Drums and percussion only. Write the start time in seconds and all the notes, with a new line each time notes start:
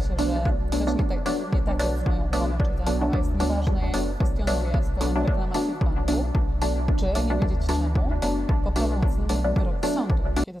0.19 open hi-hat
0.45 kick
0.72 open hi-hat
0.99 kick
1.26 open hi-hat
1.53 kick
1.79 open hi-hat
2.06 kick
2.33 open hi-hat
2.60 kick
2.87 open hi-hat
3.13 kick
3.40 open hi-hat
3.67 kick
3.94 open hi-hat
4.20 kick
4.47 open hi-hat
4.74 kick
5.01 open hi-hat
5.28 kick
5.54 open hi-hat
5.81 kick
6.08 open hi-hat
6.35 kick
6.62 open hi-hat
6.88 kick
7.15 open hi-hat
7.42 kick
7.69 open hi-hat
7.95 kick
8.22 open hi-hat
8.49 kick
8.76 open hi-hat
9.03 kick
9.29 open hi-hat
9.56 kick
9.83 open hi-hat
10.10 kick
10.36 open hi-hat